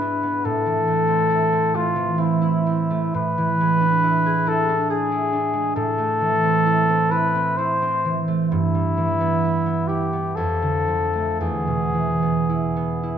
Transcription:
0.00 0.48 G#2 soft
0.00 0.48 G#3 soft
0.00 0.22 B3 soft
0.00 0.48 D4 soft
0.00 1.28 E4 soft
0.00 0.47 B4 medium
0.23 0.48 B3 soft
0.45 3.13 A2 soft
0.45 1.77 A4 medium
0.66 1.95 E3 soft
0.88 1.73 A3 soft
1.08 1.51 C4 soft
1.29 2.40 E4 soft
1.52 2.17 C4 soft
1.74 2.89 A3 soft
1.74 2.21 F4 medium
1.96 3.18 E3 soft
2.18 2.65 C4 soft
2.18 3.15 E4 soft
2.42 4.02 E4 soft
2.66 3.19 C4 soft
2.90 3.18 A3 soft
3.14 5.75 A2 soft
3.14 4.50 B4 medium
3.38 5.80 E3 soft
3.61 5.52 G#3 soft
3.80 4.68 D4 soft
4.03 4.45 E4 soft
4.26 4.89 G#4 soft
4.46 5.10 E4 soft
4.46 4.90 A4 medium
4.69 5.31 D4 soft
4.90 5.80 G#4 soft
4.90 5.75 G#4 medium
5.12 6.65 E4 soft
5.33 5.80 D4 soft
5.53 5.79 G#3 soft
5.76 8.54 A2 soft
5.76 7.12 A4 medium
5.98 8.27 A3 soft
6.21 8.04 E3 soft
6.44 6.88 C4 soft
6.66 7.10 E4 soft
6.89 7.34 C4 soft
7.11 7.57 E4 soft
7.11 7.59 B4 medium
7.35 7.81 C4 soft
7.57 9.43 E4 soft
7.57 8.22 C5 medium
7.82 8.55 C4 soft
8.05 8.55 E3 soft
8.28 8.55 A3 soft
8.49 10.42 G2 soft
8.49 9.89 E4 medium
8.74 10.42 G3 soft
8.97 10.42 E3 soft
9.21 9.65 B3 soft
9.44 9.88 E4 soft
9.66 10.12 B3 soft
9.88 10.41 E4 soft
9.88 10.37 G4 medium
10.13 10.41 B3 soft
10.36 11.45 F2 soft
10.36 11.40 A4 medium
10.62 11.45 D3 soft
10.87 11.45 F3 soft
11.13 11.45 A3 soft
11.40 13.17 E2 soft
11.40 13.17 G#4 medium
11.67 13.17 B2 soft
11.94 13.17 E3 soft
12.22 12.75 B3 soft
12.49 13.02 E4 soft
12.77 13.17 B3 soft
13.03 13.17 E4 soft

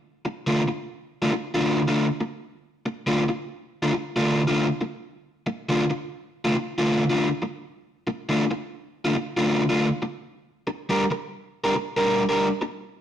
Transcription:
0.25 muted overdriven electric guitar stroke soft
0.47 0.61 D3 medium
0.47 0.61 A3 medium
0.47 0.61 D4 medium
0.47 0.61 F4 medium
0.68 muted overdriven electric guitar stroke soft
1.22 1.32 D3 medium
1.22 1.32 A3 medium
1.22 1.32 D4 medium
1.22 1.33 F4 medium
1.33 muted overdriven electric guitar stroke soft
1.54 1.81 D3 medium
1.54 1.81 A3 medium
1.54 1.80 D4 medium
1.54 1.80 F4 medium
1.88 2.06 D3 medium
1.88 2.06 A3 medium
1.88 2.06 D4 medium
1.88 2.05 F4 medium
2.21 muted overdriven electric guitar stroke soft
2.86 muted overdriven electric guitar stroke medium
3.07 3.21 D3 medium
3.07 3.22 A3 medium
3.07 3.22 D4 medium
3.07 3.22 F4 medium
3.28 muted overdriven electric guitar stroke soft
3.82 3.92 D3 medium
3.82 3.93 A3 medium
3.82 3.93 D4 medium
3.82 3.93 F4 medium
3.93 muted overdriven electric guitar stroke soft
4.16 4.42 D3 medium
4.16 4.42 A3 medium
4.16 4.42 D4 medium
4.16 4.41 F4 loud
4.47 4.66 D3 medium
4.47 4.66 A3 medium
4.47 4.66 D4 medium
4.47 4.66 F4 medium
4.81 muted overdriven electric guitar stroke soft
5.46 muted overdriven electric guitar stroke medium
5.69 5.83 D3 medium
5.69 5.83 A3 medium
5.69 5.83 D4 medium
5.69 5.83 F4 medium
5.90 muted overdriven electric guitar stroke soft
6.45 6.55 D3 medium
6.45 6.55 A3 medium
6.45 6.56 D4 medium
6.45 6.55 F4 medium
6.56 muted overdriven electric guitar stroke soft
6.78 7.03 D3 medium
6.78 7.03 A3 medium
6.78 7.03 D4 medium
6.78 7.03 F4 medium
7.10 7.28 D3 medium
7.10 7.27 A3 medium
7.10 7.27 D4 medium
7.10 7.27 F4 medium
7.42 muted overdriven electric guitar stroke soft
8.07 muted overdriven electric guitar stroke medium
8.29 8.43 D3 medium
8.29 8.43 A3 medium
8.29 8.43 D4 medium
8.29 8.43 F4 medium
8.51 muted overdriven electric guitar stroke soft
9.05 9.14 D3 medium
9.05 9.14 A3 medium
9.05 9.15 D4 medium
9.05 9.15 F4 medium
9.15 muted overdriven electric guitar stroke soft
9.37 9.63 D3 medium
9.37 9.62 A3 medium
9.37 9.62 D4 medium
9.37 9.62 F4 medium
9.69 9.87 D3 medium
9.69 9.87 A3 medium
9.69 9.87 D4 medium
9.69 9.87 F4 medium
10.02 muted overdriven electric guitar stroke soft
10.67 muted overdriven electric guitar stroke soft
10.89 11.03 G3 medium
10.89 11.03 D4 medium
10.89 11.03 G4 medium
10.89 11.04 A#4 medium
11.11 muted overdriven electric guitar stroke soft
11.64 11.74 G3 medium
11.64 11.74 D4 medium
11.64 11.75 G4 medium
11.64 11.75 A#4 medium
11.75 muted overdriven electric guitar stroke soft
11.97 12.22 G3 medium
11.97 12.22 D4 medium
11.97 12.22 G4 medium
11.97 12.22 A#4 loud
12.29 12.47 G3 medium
12.29 12.47 D4 medium
12.29 12.47 G4 medium
12.29 12.47 A#4 medium
12.61 muted overdriven electric guitar stroke soft

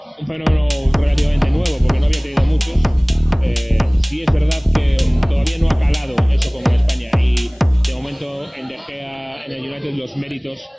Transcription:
0.47 0.55 D#1 medium
0.47 kick loud
0.70 open hi-hat medium
0.84 1.12 D#1 medium
0.94 kick loud
1.18 1.47 D#1 medium
1.18 open hi-hat medium
1.42 kick loud
1.55 1.62 A#1 medium
1.66 open hi-hat medium
1.79 1.93 D#1 medium
1.89 kick loud
2.03 2.09 D#1 medium
2.13 open hi-hat medium
2.37 2.46 D#1 medium
2.37 kick loud
2.61 open hi-hat medium
2.74 3.02 D#1 medium
2.85 kick loud
3.08 3.38 D#1 medium
3.08 open hi-hat medium
3.32 kick loud
3.46 3.52 A#1 medium
3.56 open hi-hat medium
3.69 3.84 D#1 medium
3.80 kick loud
3.93 4.00 D#1 medium
4.04 open hi-hat medium
4.28 4.36 D#1 loud
4.28 kick loud
4.51 open hi-hat medium
4.65 4.93 D#1 medium
4.75 kick loud
4.99 5.28 D#1 medium
4.99 open hi-hat medium
5.23 kick loud
5.36 5.43 A#1 medium
5.47 open hi-hat medium
5.60 5.74 D#1 medium
5.70 kick loud
5.84 5.90 D#1 medium
5.94 open hi-hat medium
6.18 kick loud
6.42 open hi-hat medium
6.66 kick loud
6.89 open hi-hat medium
7.13 kick loud
7.37 open hi-hat medium
7.61 kick loud
7.85 open hi-hat medium

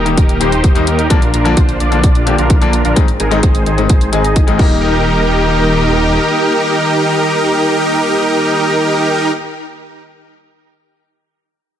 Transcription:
0.00 0.15 D#1 medium
0.00 1.07 D#3 medium
0.00 2.93 A#3 medium
0.00 1.07 G4 medium
0.05 0.14 D#3 medium
0.05 0.14 G3 medium
0.05 0.14 A#3 medium
0.05 0.14 D#4 medium
0.05 closed hi-hat soft
0.17 0.39 D#1 medium
0.17 0.38 D#4 medium
0.17 0.38 G4 medium
0.17 0.38 A#4 medium
0.17 kick loud
0.17 closed hi-hat medium
0.29 closed hi-hat soft
0.40 0.73 D#1 medium
0.40 0.49 D#3 medium
0.40 0.49 G3 medium
0.40 0.49 A#3 medium
0.40 0.73 D#4 medium
0.40 0.73 G4 medium
0.40 0.49 G4 medium
0.40 0.73 C5 medium
0.40 closed hi-hat medium
0.52 closed hi-hat soft
0.64 kick loud
0.64 closed hi-hat medium
0.75 0.85 D#2 medium
0.75 0.83 D#3 medium
0.75 0.84 G3 medium
0.75 0.84 A#3 medium
0.75 0.86 D#4 medium
0.75 0.84 D#4 medium
0.75 0.86 G4 medium
0.75 0.86 C5 medium
0.75 closed hi-hat soft
0.87 1.08 D#2 medium
0.87 1.08 D#4 medium
0.87 1.08 G4 medium
0.87 1.08 A#4 medium
0.87 closed hi-hat medium
0.99 closed hi-hat soft
1.10 1.32 A#1 medium
1.10 1.18 D3 medium
1.10 1.18 F3 medium
1.10 2.95 F3 medium
1.10 1.19 A#3 medium
1.10 1.31 D4 medium
1.10 2.95 D4 medium
1.10 1.19 D4 medium
1.10 1.31 F4 medium
1.10 1.31 A#4 medium
1.10 kick loud
1.10 closed hi-hat medium
1.22 closed hi-hat soft
1.34 1.55 A#1 medium
1.34 1.54 D4 medium
1.34 1.54 F4 medium
1.34 1.54 A#4 medium
1.34 closed hi-hat medium
1.45 1.53 D3 medium
1.45 1.53 F3 medium
1.45 1.54 A#3 medium
1.45 1.54 D4 medium
1.45 closed hi-hat soft
1.57 1.78 A#1 medium
1.57 1.78 D4 medium
1.57 1.78 F4 medium
1.57 1.78 C5 medium
1.57 kick loud
1.57 closed hi-hat medium
1.69 closed hi-hat soft
1.80 2.36 A#1 medium
1.80 2.36 D4 medium
1.80 2.36 F4 medium
1.80 2.36 D5 medium
1.80 closed hi-hat soft
1.91 2.00 D3 medium
1.91 2.00 F3 medium
1.91 2.00 A#3 medium
1.91 2.00 D4 medium
1.91 closed hi-hat soft
2.04 kick loud
2.04 closed hi-hat medium
2.15 closed hi-hat soft
2.26 2.35 D3 medium
2.26 2.35 F3 medium
2.26 2.35 A#3 medium
2.26 2.35 G4 medium
2.26 closed hi-hat medium
2.38 2.83 A#1 medium
2.38 2.82 D4 medium
2.38 2.82 F4 medium
2.38 2.82 A#4 medium
2.38 closed hi-hat soft
2.50 kick loud
2.50 closed hi-hat medium
2.61 2.70 D3 medium
2.61 2.70 F3 medium
2.61 2.70 A#3 medium
2.61 2.70 D4 medium
2.61 closed hi-hat soft
2.73 closed hi-hat medium
2.85 2.93 A#1 medium
2.85 2.95 D4 medium
2.85 2.95 F4 medium
2.85 2.95 A#4 loud
2.85 closed hi-hat soft
2.96 3.04 G#2 medium
2.96 3.04 D#3 medium
2.96 4.58 D#3 medium
2.96 3.05 G#3 medium
2.96 4.58 G#3 medium
2.96 4.58 C4 medium
2.96 3.05 C4 medium
2.96 3.05 D#4 medium
2.96 kick loud
2.96 closed hi-hat medium
3.08 closed hi-hat soft
3.20 3.41 G#1 medium
3.20 3.40 D#4 medium
3.20 3.40 G#4 medium
3.20 3.40 A#4 medium
3.20 closed hi-hat medium
3.31 3.39 G#2 medium
3.31 3.39 D#3 medium
3.31 3.40 G#3 medium
3.31 3.40 C4 medium
3.31 3.40 D#4 medium
3.31 closed hi-hat soft
3.43 3.64 G#1 medium
3.43 3.64 D#4 medium
3.43 3.64 G#4 medium
3.43 3.64 C5 loud
3.43 kick loud
3.43 closed hi-hat medium
3.55 closed hi-hat soft
3.66 3.87 G#1 medium
3.66 3.79 D#4 medium
3.66 3.79 G#4 medium
3.66 3.79 C5 medium
3.66 closed hi-hat soft
3.77 3.86 G#2 medium
3.77 3.86 D#3 medium
3.77 3.86 G#3 medium
3.77 3.86 C4 medium
3.77 3.86 D#4 medium
3.77 closed hi-hat soft
3.89 4.11 G#1 medium
3.89 4.10 D#4 medium
3.89 4.10 G#4 medium
3.89 4.10 C5 medium
3.89 kick loud
3.89 closed hi-hat medium
4.01 closed hi-hat soft
4.12 4.45 G#1 medium
4.12 4.21 G#2 medium
4.12 4.21 D#3 medium
4.12 4.21 G#3 medium
4.12 4.21 C4 medium
4.12 4.45 D#4 medium
4.12 4.45 G#4 medium
4.12 4.21 G#4 medium
4.12 4.45 D#5 medium
4.12 closed hi-hat medium
4.24 closed hi-hat soft
4.36 kick loud
4.36 closed hi-hat medium
4.47 4.57 G#1 medium
4.47 4.55 G#2 medium
4.47 4.56 D#3 medium
4.47 4.56 G#3 medium
4.47 4.56 C4 medium
4.47 4.58 D#4 medium
4.47 4.56 D#4 medium
4.47 4.58 G#4 medium
4.47 4.58 D#5 medium
4.47 closed hi-hat soft
4.58 6.18 D#1 medium
4.58 9.32 D#3 medium
4.58 9.31 D#3 medium
4.58 9.33 G3 medium
4.58 9.31 A#3 medium
4.58 9.34 A#3 medium
4.58 9.31 D#4 medium
4.58 9.35 D#4 medium
4.58 9.31 G4 medium
4.58 9.31 A#4 medium
4.58 kick loud
4.58 crash medium

